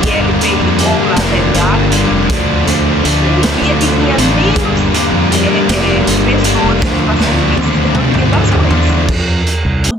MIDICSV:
0, 0, Header, 1, 4, 480
1, 0, Start_track
1, 0, Key_signature, -2, "minor"
1, 0, Tempo, 753769
1, 24, Time_signature, 6, 3, 24, 8
1, 6309, End_track
2, 0, Start_track
2, 0, Title_t, "Distorted electric guitar"
2, 0, Program_c, 0, 30
2, 17, Note_on_c, 0, 43, 95
2, 19, Note_on_c, 0, 50, 95
2, 24, Note_on_c, 0, 55, 96
2, 26, Note_on_c, 0, 58, 103
2, 27, Note_on_c, 0, 62, 96
2, 249, Note_off_c, 0, 43, 0
2, 253, Note_off_c, 0, 50, 0
2, 255, Note_off_c, 0, 55, 0
2, 256, Note_off_c, 0, 58, 0
2, 257, Note_on_c, 0, 43, 81
2, 261, Note_on_c, 0, 50, 84
2, 262, Note_on_c, 0, 55, 91
2, 264, Note_on_c, 0, 58, 89
2, 266, Note_off_c, 0, 62, 0
2, 268, Note_on_c, 0, 62, 89
2, 494, Note_off_c, 0, 43, 0
2, 495, Note_off_c, 0, 50, 0
2, 499, Note_off_c, 0, 55, 0
2, 501, Note_off_c, 0, 58, 0
2, 502, Note_on_c, 0, 43, 84
2, 503, Note_on_c, 0, 50, 83
2, 507, Note_on_c, 0, 55, 83
2, 508, Note_on_c, 0, 58, 84
2, 509, Note_off_c, 0, 62, 0
2, 512, Note_on_c, 0, 62, 90
2, 731, Note_off_c, 0, 43, 0
2, 734, Note_off_c, 0, 50, 0
2, 737, Note_off_c, 0, 55, 0
2, 738, Note_off_c, 0, 58, 0
2, 739, Note_on_c, 0, 43, 95
2, 742, Note_on_c, 0, 50, 99
2, 744, Note_on_c, 0, 55, 102
2, 746, Note_on_c, 0, 58, 106
2, 747, Note_off_c, 0, 62, 0
2, 749, Note_on_c, 0, 62, 120
2, 1213, Note_off_c, 0, 43, 0
2, 1213, Note_off_c, 0, 50, 0
2, 1217, Note_off_c, 0, 55, 0
2, 1219, Note_off_c, 0, 58, 0
2, 1221, Note_on_c, 0, 43, 78
2, 1221, Note_on_c, 0, 50, 84
2, 1224, Note_on_c, 0, 55, 94
2, 1225, Note_off_c, 0, 62, 0
2, 1226, Note_on_c, 0, 58, 90
2, 1228, Note_on_c, 0, 62, 98
2, 1448, Note_off_c, 0, 43, 0
2, 1448, Note_off_c, 0, 50, 0
2, 1450, Note_off_c, 0, 55, 0
2, 1451, Note_off_c, 0, 58, 0
2, 1460, Note_on_c, 0, 50, 104
2, 1465, Note_off_c, 0, 62, 0
2, 1465, Note_on_c, 0, 53, 98
2, 1466, Note_on_c, 0, 57, 96
2, 1468, Note_on_c, 0, 62, 110
2, 1689, Note_off_c, 0, 50, 0
2, 1694, Note_off_c, 0, 53, 0
2, 1697, Note_on_c, 0, 50, 87
2, 1700, Note_off_c, 0, 57, 0
2, 1701, Note_off_c, 0, 62, 0
2, 1702, Note_on_c, 0, 53, 81
2, 1703, Note_on_c, 0, 57, 91
2, 1704, Note_on_c, 0, 62, 92
2, 1929, Note_off_c, 0, 50, 0
2, 1934, Note_off_c, 0, 53, 0
2, 1937, Note_on_c, 0, 50, 80
2, 1941, Note_off_c, 0, 57, 0
2, 1942, Note_on_c, 0, 53, 81
2, 1943, Note_on_c, 0, 57, 94
2, 1944, Note_off_c, 0, 62, 0
2, 1946, Note_on_c, 0, 62, 102
2, 2169, Note_off_c, 0, 50, 0
2, 2175, Note_off_c, 0, 53, 0
2, 2177, Note_on_c, 0, 50, 105
2, 2180, Note_off_c, 0, 57, 0
2, 2182, Note_off_c, 0, 62, 0
2, 2182, Note_on_c, 0, 57, 110
2, 2183, Note_on_c, 0, 53, 99
2, 2184, Note_on_c, 0, 62, 105
2, 2651, Note_off_c, 0, 50, 0
2, 2657, Note_off_c, 0, 53, 0
2, 2659, Note_on_c, 0, 50, 84
2, 2662, Note_off_c, 0, 57, 0
2, 2663, Note_off_c, 0, 62, 0
2, 2664, Note_on_c, 0, 57, 97
2, 2665, Note_on_c, 0, 53, 88
2, 2666, Note_on_c, 0, 62, 98
2, 2887, Note_off_c, 0, 50, 0
2, 2890, Note_off_c, 0, 53, 0
2, 2897, Note_on_c, 0, 43, 105
2, 2900, Note_off_c, 0, 57, 0
2, 2900, Note_on_c, 0, 50, 103
2, 2901, Note_on_c, 0, 55, 103
2, 2903, Note_on_c, 0, 58, 98
2, 2905, Note_off_c, 0, 62, 0
2, 2907, Note_on_c, 0, 62, 119
2, 3131, Note_off_c, 0, 43, 0
2, 3134, Note_off_c, 0, 50, 0
2, 3136, Note_off_c, 0, 55, 0
2, 3138, Note_on_c, 0, 43, 91
2, 3140, Note_off_c, 0, 58, 0
2, 3142, Note_on_c, 0, 50, 85
2, 3144, Note_on_c, 0, 55, 85
2, 3148, Note_off_c, 0, 62, 0
2, 3148, Note_on_c, 0, 58, 93
2, 3150, Note_on_c, 0, 62, 98
2, 3371, Note_off_c, 0, 43, 0
2, 3375, Note_off_c, 0, 50, 0
2, 3378, Note_off_c, 0, 55, 0
2, 3379, Note_on_c, 0, 43, 88
2, 3380, Note_off_c, 0, 58, 0
2, 3382, Note_on_c, 0, 50, 87
2, 3384, Note_off_c, 0, 62, 0
2, 3385, Note_on_c, 0, 55, 90
2, 3386, Note_on_c, 0, 62, 98
2, 3388, Note_on_c, 0, 58, 96
2, 3609, Note_off_c, 0, 43, 0
2, 3612, Note_off_c, 0, 50, 0
2, 3614, Note_off_c, 0, 55, 0
2, 3616, Note_off_c, 0, 58, 0
2, 3616, Note_on_c, 0, 43, 106
2, 3618, Note_off_c, 0, 62, 0
2, 3620, Note_on_c, 0, 50, 112
2, 3621, Note_on_c, 0, 55, 101
2, 3624, Note_on_c, 0, 58, 115
2, 3626, Note_on_c, 0, 62, 106
2, 4092, Note_off_c, 0, 43, 0
2, 4095, Note_off_c, 0, 50, 0
2, 4095, Note_off_c, 0, 55, 0
2, 4098, Note_off_c, 0, 58, 0
2, 4100, Note_off_c, 0, 62, 0
2, 4100, Note_on_c, 0, 43, 82
2, 4102, Note_on_c, 0, 50, 81
2, 4103, Note_on_c, 0, 55, 89
2, 4105, Note_on_c, 0, 58, 86
2, 4108, Note_on_c, 0, 62, 95
2, 4328, Note_off_c, 0, 43, 0
2, 4329, Note_off_c, 0, 50, 0
2, 4329, Note_off_c, 0, 55, 0
2, 4330, Note_off_c, 0, 58, 0
2, 4332, Note_off_c, 0, 62, 0
2, 4339, Note_on_c, 0, 50, 98
2, 4341, Note_on_c, 0, 53, 110
2, 4344, Note_on_c, 0, 57, 113
2, 4347, Note_on_c, 0, 62, 101
2, 4569, Note_off_c, 0, 50, 0
2, 4572, Note_off_c, 0, 53, 0
2, 4575, Note_off_c, 0, 57, 0
2, 4575, Note_off_c, 0, 62, 0
2, 4577, Note_on_c, 0, 50, 81
2, 4580, Note_on_c, 0, 53, 80
2, 4582, Note_on_c, 0, 57, 101
2, 4583, Note_on_c, 0, 62, 91
2, 4808, Note_off_c, 0, 50, 0
2, 4812, Note_off_c, 0, 53, 0
2, 4814, Note_off_c, 0, 57, 0
2, 4815, Note_off_c, 0, 62, 0
2, 4816, Note_on_c, 0, 50, 98
2, 4819, Note_on_c, 0, 53, 92
2, 4822, Note_on_c, 0, 57, 88
2, 4823, Note_on_c, 0, 62, 108
2, 5049, Note_off_c, 0, 50, 0
2, 5052, Note_off_c, 0, 53, 0
2, 5055, Note_off_c, 0, 57, 0
2, 5056, Note_off_c, 0, 62, 0
2, 5057, Note_on_c, 0, 50, 108
2, 5059, Note_on_c, 0, 53, 108
2, 5063, Note_on_c, 0, 57, 112
2, 5063, Note_on_c, 0, 62, 125
2, 5527, Note_off_c, 0, 50, 0
2, 5532, Note_off_c, 0, 53, 0
2, 5534, Note_off_c, 0, 57, 0
2, 5535, Note_on_c, 0, 50, 89
2, 5537, Note_off_c, 0, 62, 0
2, 5540, Note_on_c, 0, 53, 83
2, 5541, Note_on_c, 0, 57, 89
2, 5544, Note_on_c, 0, 62, 93
2, 5766, Note_off_c, 0, 50, 0
2, 5768, Note_off_c, 0, 53, 0
2, 5769, Note_off_c, 0, 57, 0
2, 5770, Note_off_c, 0, 62, 0
2, 6309, End_track
3, 0, Start_track
3, 0, Title_t, "Fingered electric bass"
3, 0, Program_c, 1, 33
3, 24, Note_on_c, 1, 31, 106
3, 232, Note_off_c, 1, 31, 0
3, 384, Note_on_c, 1, 41, 84
3, 593, Note_off_c, 1, 41, 0
3, 741, Note_on_c, 1, 29, 100
3, 951, Note_off_c, 1, 29, 0
3, 981, Note_on_c, 1, 31, 87
3, 1295, Note_off_c, 1, 31, 0
3, 1343, Note_on_c, 1, 29, 92
3, 1447, Note_off_c, 1, 29, 0
3, 1464, Note_on_c, 1, 38, 106
3, 1672, Note_off_c, 1, 38, 0
3, 1700, Note_on_c, 1, 38, 89
3, 1910, Note_off_c, 1, 38, 0
3, 1942, Note_on_c, 1, 38, 91
3, 2255, Note_off_c, 1, 38, 0
3, 2301, Note_on_c, 1, 38, 99
3, 2615, Note_off_c, 1, 38, 0
3, 2661, Note_on_c, 1, 33, 104
3, 2871, Note_off_c, 1, 33, 0
3, 2905, Note_on_c, 1, 31, 107
3, 3113, Note_off_c, 1, 31, 0
3, 3259, Note_on_c, 1, 41, 87
3, 3470, Note_off_c, 1, 41, 0
3, 3624, Note_on_c, 1, 29, 112
3, 3832, Note_off_c, 1, 29, 0
3, 3864, Note_on_c, 1, 31, 93
3, 4177, Note_off_c, 1, 31, 0
3, 4226, Note_on_c, 1, 29, 92
3, 4329, Note_off_c, 1, 29, 0
3, 4344, Note_on_c, 1, 38, 99
3, 4552, Note_off_c, 1, 38, 0
3, 4581, Note_on_c, 1, 38, 83
3, 4791, Note_off_c, 1, 38, 0
3, 4822, Note_on_c, 1, 38, 98
3, 5136, Note_off_c, 1, 38, 0
3, 5184, Note_on_c, 1, 38, 98
3, 5497, Note_off_c, 1, 38, 0
3, 5544, Note_on_c, 1, 40, 106
3, 5753, Note_off_c, 1, 40, 0
3, 5785, Note_on_c, 1, 41, 91
3, 5994, Note_off_c, 1, 41, 0
3, 6143, Note_on_c, 1, 36, 91
3, 6309, Note_off_c, 1, 36, 0
3, 6309, End_track
4, 0, Start_track
4, 0, Title_t, "Drums"
4, 20, Note_on_c, 9, 42, 90
4, 22, Note_on_c, 9, 36, 110
4, 83, Note_off_c, 9, 42, 0
4, 86, Note_off_c, 9, 36, 0
4, 262, Note_on_c, 9, 42, 69
4, 326, Note_off_c, 9, 42, 0
4, 501, Note_on_c, 9, 42, 72
4, 565, Note_off_c, 9, 42, 0
4, 742, Note_on_c, 9, 42, 87
4, 749, Note_on_c, 9, 38, 115
4, 806, Note_off_c, 9, 42, 0
4, 812, Note_off_c, 9, 38, 0
4, 984, Note_on_c, 9, 42, 67
4, 1048, Note_off_c, 9, 42, 0
4, 1221, Note_on_c, 9, 42, 70
4, 1285, Note_off_c, 9, 42, 0
4, 1463, Note_on_c, 9, 36, 107
4, 1463, Note_on_c, 9, 42, 86
4, 1527, Note_off_c, 9, 36, 0
4, 1527, Note_off_c, 9, 42, 0
4, 1703, Note_on_c, 9, 42, 63
4, 1767, Note_off_c, 9, 42, 0
4, 1942, Note_on_c, 9, 42, 73
4, 2006, Note_off_c, 9, 42, 0
4, 2184, Note_on_c, 9, 42, 92
4, 2190, Note_on_c, 9, 38, 114
4, 2248, Note_off_c, 9, 42, 0
4, 2254, Note_off_c, 9, 38, 0
4, 2425, Note_on_c, 9, 42, 68
4, 2488, Note_off_c, 9, 42, 0
4, 2664, Note_on_c, 9, 42, 75
4, 2728, Note_off_c, 9, 42, 0
4, 2904, Note_on_c, 9, 36, 109
4, 2904, Note_on_c, 9, 42, 90
4, 2968, Note_off_c, 9, 36, 0
4, 2968, Note_off_c, 9, 42, 0
4, 3149, Note_on_c, 9, 42, 75
4, 3212, Note_off_c, 9, 42, 0
4, 3388, Note_on_c, 9, 42, 73
4, 3451, Note_off_c, 9, 42, 0
4, 3625, Note_on_c, 9, 42, 102
4, 3631, Note_on_c, 9, 38, 121
4, 3689, Note_off_c, 9, 42, 0
4, 3695, Note_off_c, 9, 38, 0
4, 3867, Note_on_c, 9, 42, 79
4, 3931, Note_off_c, 9, 42, 0
4, 4102, Note_on_c, 9, 42, 70
4, 4166, Note_off_c, 9, 42, 0
4, 4344, Note_on_c, 9, 36, 110
4, 4350, Note_on_c, 9, 38, 64
4, 4407, Note_off_c, 9, 36, 0
4, 4413, Note_off_c, 9, 38, 0
4, 4587, Note_on_c, 9, 38, 68
4, 4651, Note_off_c, 9, 38, 0
4, 4823, Note_on_c, 9, 48, 76
4, 4887, Note_off_c, 9, 48, 0
4, 5061, Note_on_c, 9, 47, 88
4, 5125, Note_off_c, 9, 47, 0
4, 5183, Note_on_c, 9, 45, 77
4, 5247, Note_off_c, 9, 45, 0
4, 5305, Note_on_c, 9, 45, 89
4, 5368, Note_off_c, 9, 45, 0
4, 5425, Note_on_c, 9, 43, 77
4, 5488, Note_off_c, 9, 43, 0
4, 5544, Note_on_c, 9, 43, 103
4, 5608, Note_off_c, 9, 43, 0
4, 5664, Note_on_c, 9, 43, 80
4, 5728, Note_off_c, 9, 43, 0
4, 5784, Note_on_c, 9, 49, 101
4, 5786, Note_on_c, 9, 36, 108
4, 5848, Note_off_c, 9, 49, 0
4, 5850, Note_off_c, 9, 36, 0
4, 6029, Note_on_c, 9, 42, 72
4, 6093, Note_off_c, 9, 42, 0
4, 6266, Note_on_c, 9, 42, 72
4, 6309, Note_off_c, 9, 42, 0
4, 6309, End_track
0, 0, End_of_file